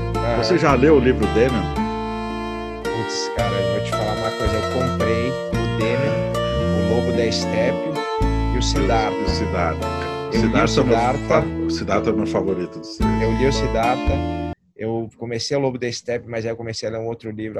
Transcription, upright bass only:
0.00 0.36 A1 medium
0.69 1.76 D2 medium
1.76 2.89 A1 medium
3.38 4.13 A#1 medium
4.45 5.21 F2 medium
5.53 6.61 A#1 loud
6.61 7.73 F2 loud
8.21 8.96 A1 medium
9.27 10.02 E2 medium
10.35 11.41 A1 medium
11.41 12.53 E2 medium
13.00 13.75 A1 medium
14.07 14.53 E2 loud

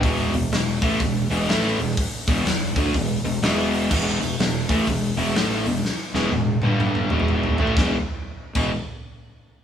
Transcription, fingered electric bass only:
0.03 0.32 E1 medium
0.34 0.51 E1 medium
0.53 0.81 E1 medium
0.82 0.99 A1 medium
1.01 1.29 E1 medium
1.31 1.48 E1 loud
1.49 1.77 A1 loud
1.79 1.96 E1 medium
2.28 2.44 E1 medium
2.46 2.74 E1 medium
2.76 2.93 D2 medium
2.95 3.22 E1 medium
3.24 3.41 E1 medium
3.42 3.87 E1 loud
3.91 4.19 E1 loud
4.22 4.38 E1 medium
4.39 4.67 E1 medium
4.69 4.86 A1 medium
4.88 5.15 E1 medium
5.17 5.34 E1 loud
5.36 5.64 A1 loud
5.66 5.82 E1 medium
6.14 6.31 E1 medium
6.31 6.60 E1 medium
6.61 7.07 G1 medium
7.10 7.55 E1 loud
7.59 7.76 A1 loud
7.77 7.94 E1 loud
8.56 8.72 E1 medium

